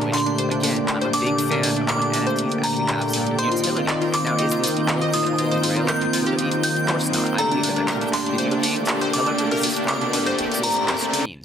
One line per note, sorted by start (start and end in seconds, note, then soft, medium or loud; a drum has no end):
0.00 3.35 A#2 medium
0.00 3.35 D3 medium
0.00 1.11 A3 medium
0.00 1.11 A#3 medium
0.00 1.11 D4 medium
0.00 0.11 D4 medium
0.00 1.11 G4 medium
0.00 3.35 G4 medium
0.00 1.11 D5 medium
0.00 11.26 G5 medium
0.00 11.26 G6 medium
0.00 closed hi-hat soft
0.00 riser medium
0.13 0.24 D4 medium
0.13 1.04 C6 medium
0.13 clap medium
0.13 open hi-hat loud
0.26 0.36 D4 medium
0.26 closed hi-hat soft
0.38 0.49 C5 medium
0.38 closed hi-hat medium
0.51 0.61 D4 medium
0.51 closed hi-hat soft
0.63 0.74 D4 medium
0.63 open hi-hat loud
0.76 closed hi-hat soft
0.88 0.99 D4 medium
0.88 clap loud
0.88 closed hi-hat medium
1.01 1.11 C5 medium
1.01 closed hi-hat soft
1.13 1.36 A#3 medium
1.13 1.36 D4 medium
1.13 1.24 D4 medium
1.13 1.36 G4 medium
1.13 1.36 A4 medium
1.13 1.36 D5 medium
1.13 1.79 D6 medium
1.13 open hi-hat loud
1.27 1.36 D4 medium
1.27 closed hi-hat soft
1.38 3.11 A3 medium
1.38 3.11 A#3 medium
1.38 1.49 D4 medium
1.38 3.11 D4 medium
1.38 3.11 G4 medium
1.38 3.11 D5 medium
1.38 closed hi-hat medium
1.52 1.61 A#4 medium
1.52 closed hi-hat soft
1.63 1.74 D4 medium
1.63 open hi-hat loud
1.76 1.86 D4 medium
1.76 closed hi-hat soft
1.88 1.99 A#4 loud
1.88 2.54 D6 medium
1.88 clap loud
1.88 closed hi-hat medium
2.02 2.11 D4 medium
2.02 closed hi-hat soft
2.14 2.24 D4 medium
2.14 open hi-hat loud
2.27 3.29 C5 medium
2.27 closed hi-hat soft
2.39 closed hi-hat medium
2.52 closed hi-hat soft
2.64 3.29 A#5 medium
2.64 open hi-hat loud
2.77 closed hi-hat soft
2.88 clap loud
2.88 closed hi-hat medium
3.02 closed hi-hat soft
3.13 3.36 A#3 medium
3.13 3.36 D4 medium
3.13 3.36 G4 medium
3.13 3.36 A4 medium
3.13 3.36 D5 medium
3.13 open hi-hat loud
3.27 closed hi-hat soft
3.38 7.35 D#3 medium
3.38 5.11 A#3 medium
3.38 7.35 C4 medium
3.38 5.11 D#4 medium
3.38 5.11 F4 medium
3.38 7.35 F4 medium
3.38 7.35 A#4 medium
3.38 5.11 C5 medium
3.38 3.49 C5 loud
3.38 5.11 D#5 medium
3.38 4.04 C6 loud
3.38 closed hi-hat medium
3.52 3.61 F4 medium
3.52 closed hi-hat soft
3.64 3.74 F4 medium
3.64 open hi-hat loud
3.76 3.86 F4 medium
3.76 closed hi-hat soft
3.88 3.99 D5 medium
3.88 clap loud
3.88 closed hi-hat medium
4.02 4.11 F4 medium
4.02 closed hi-hat soft
4.13 4.24 F4 medium
4.13 5.04 D6 medium
4.13 clap medium
4.13 open hi-hat loud
4.26 4.36 F4 medium
4.26 closed hi-hat soft
4.39 4.49 D#5 medium
4.39 closed hi-hat medium
4.51 4.61 F4 medium
4.51 closed hi-hat soft
4.64 4.74 F4 medium
4.64 open hi-hat loud
4.77 closed hi-hat soft
4.88 4.99 F4 medium
4.88 clap loud
4.88 closed hi-hat medium
5.02 5.11 D#5 medium
5.02 closed hi-hat soft
5.13 5.36 A#3 medium
5.13 5.36 D#4 medium
5.13 5.36 F4 medium
5.13 5.24 F4 medium
5.13 5.36 C5 medium
5.13 5.36 D#5 medium
5.13 5.79 D#6 medium
5.13 open hi-hat loud
5.26 5.36 F4 medium
5.26 closed hi-hat soft
5.38 7.11 A#3 medium
5.38 7.11 D#4 medium
5.38 7.11 F4 medium
5.38 5.49 F4 medium
5.38 7.11 C5 medium
5.38 7.11 D#5 medium
5.38 closed hi-hat medium
5.51 5.61 C5 medium
5.51 closed hi-hat soft
5.63 5.74 F4 medium
5.63 open hi-hat loud
5.76 5.86 F4 medium
5.76 closed hi-hat soft
5.88 5.99 A#4 loud
5.88 6.54 G6 medium
5.88 clap loud
5.88 closed hi-hat medium
6.01 6.11 F4 medium
6.01 closed hi-hat soft
6.13 6.24 F4 medium
6.13 open hi-hat loud
6.26 7.29 G4 medium
6.26 closed hi-hat soft
6.39 closed hi-hat medium
6.51 closed hi-hat soft
6.63 7.29 G6 medium
6.63 open hi-hat loud
6.76 closed hi-hat soft
6.88 clap loud
6.88 closed hi-hat medium
7.02 closed hi-hat soft
7.13 7.26 A#3 medium
7.13 7.26 D#4 medium
7.13 7.26 F4 medium
7.13 7.26 C5 medium
7.13 7.26 F5 medium
7.13 open hi-hat loud
7.26 closed hi-hat soft
7.38 11.26 A#2 medium
7.38 11.26 D3 medium
7.38 9.11 A3 medium
7.38 9.11 A#3 medium
7.38 9.11 D4 medium
7.38 9.11 G4 medium
7.38 11.26 G4 medium
7.38 7.49 A4 loud
7.38 9.11 D5 medium
7.38 8.04 A#5 loud
7.38 closed hi-hat medium
7.51 7.61 D4 medium
7.51 closed hi-hat soft
7.63 7.74 D4 medium
7.63 open hi-hat loud
7.76 7.86 D4 medium
7.76 closed hi-hat soft
7.88 7.99 A#4 loud
7.88 clap loud
7.88 closed hi-hat medium
8.01 8.11 D4 medium
8.01 closed hi-hat soft
8.13 8.24 D4 medium
8.13 9.04 C6 medium
8.13 clap medium
8.13 open hi-hat loud
8.26 8.36 D4 medium
8.26 closed hi-hat soft
8.38 8.49 C5 medium
8.38 closed hi-hat medium
8.51 8.61 D4 medium
8.51 closed hi-hat soft
8.63 8.74 D4 medium
8.63 open hi-hat loud
8.76 closed hi-hat soft
8.88 8.99 D4 medium
8.88 clap loud
8.88 closed hi-hat medium
9.01 9.11 C5 loud
9.01 closed hi-hat soft
9.13 9.36 A#3 medium
9.13 9.36 D4 medium
9.13 9.24 D4 medium
9.13 9.36 G4 medium
9.13 9.36 A4 medium
9.13 9.36 D5 medium
9.13 9.79 D6 medium
9.13 open hi-hat loud
9.26 9.36 D4 medium
9.26 closed hi-hat soft
9.38 11.11 A3 medium
9.38 11.11 A#3 medium
9.38 11.11 D4 medium
9.38 9.49 D4 medium
9.38 11.10 G4 medium
9.38 11.11 D5 medium
9.38 closed hi-hat medium
9.51 9.61 A#4 medium
9.51 closed hi-hat soft
9.63 9.74 D4 medium
9.63 open hi-hat loud
9.76 9.86 D4 medium
9.76 closed hi-hat soft
9.88 9.99 A#4 medium
9.88 10.54 D6 medium
9.88 clap loud
9.88 closed hi-hat medium
10.01 10.11 D4 medium
10.01 closed hi-hat soft
10.13 10.24 D4 medium
10.13 open hi-hat loud
10.26 11.26 C5 medium
10.26 closed hi-hat soft
10.39 closed hi-hat medium
10.52 closed hi-hat soft
10.63 11.26 A#5 loud
10.63 open hi-hat loud
10.76 closed hi-hat soft
10.88 clap loud
10.88 closed hi-hat medium
11.01 closed hi-hat soft
11.13 11.26 A#3 medium
11.13 11.26 D4 medium
11.13 11.26 G4 medium
11.13 11.26 A4 medium
11.13 11.26 D5 medium
11.13 open hi-hat loud